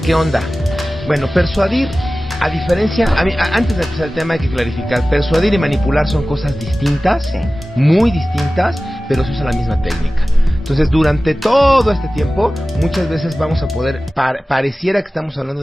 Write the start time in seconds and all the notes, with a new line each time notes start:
0.00 D2 D3 B3 E4 F#4 B4, kick, closed hi-hat, crash
0.04 B3 F#4 E5
0.41 D5, closed hi-hat
0.54 closed hi-hat
0.60 D2, kick
0.66 closed hi-hat
0.79 clap, closed hi-hat
0.98 D3
1.16 D2 E5, closed hi-hat
1.36 D2, kick
1.55 closed hi-hat
1.93 D2 F#5, kick, closed hi-hat
2.31 clap, closed hi-hat
2.69 E5, closed hi-hat
3.03 D2 D3 B3, kick, closed hi-hat
3.08 F#4 D5 F5
3.18 F#5
3.45 closed hi-hat
3.57 closed hi-hat
3.64 D2, kick
3.70 closed hi-hat
3.83 clap, closed hi-hat
4.20 closed hi-hat
4.40 D2, kick
4.58 closed hi-hat
4.78 A2 D5 F#5
4.96 A#1 F#5 A5, kick, closed hi-hat
5.15 D5 F#5
5.33 A#2 G#3 C5 F5, clap, closed hi-hat
5.37 C#5
5.43 D5
5.54 D3
5.72 A#1 G5, kick, closed hi-hat
6.07 A1 A2 A3, kick, closed hi-hat
6.11 G3 A3 C#4 G4 A4 C#5
6.42 C5
6.48 A2 C#5, closed hi-hat
6.61 closed hi-hat
6.67 A1, kick
6.73 closed hi-hat
6.87 clap, closed hi-hat
7.05 B1
7.24 E5, closed hi-hat
7.43 A2, kick
7.62 closed hi-hat
8.00 E2 F#5, kick, closed hi-hat
8.38 clap, closed hi-hat
8.77 G5, closed hi-hat
9.10 A1 A2 A3 E4, kick, closed hi-hat
9.14 F#3 E4 C#5 F#5
9.52 closed hi-hat
9.71 A1, kick
9.91 clap, closed hi-hat
10.28 closed hi-hat
10.47 A1, kick
10.66 closed hi-hat
10.85 A1, kick
11.04 kick, closed hi-hat
11.42 B5, clap, closed hi-hat
11.61 A1, kick
11.80 F#5 A5, kick, closed hi-hat
11.99 F#5
12.14 D2 D3 B3, kick, closed hi-hat
12.18 F#4 B4
12.22 D5
12.29 E5
12.56 D5, closed hi-hat
12.69 closed hi-hat
12.75 D2, kick
12.82 closed hi-hat
12.95 clap, closed hi-hat
13.13 D3
13.32 D2 E5, closed hi-hat
13.51 D2, kick
13.70 closed hi-hat
14.08 D2 F#5, kick, closed hi-hat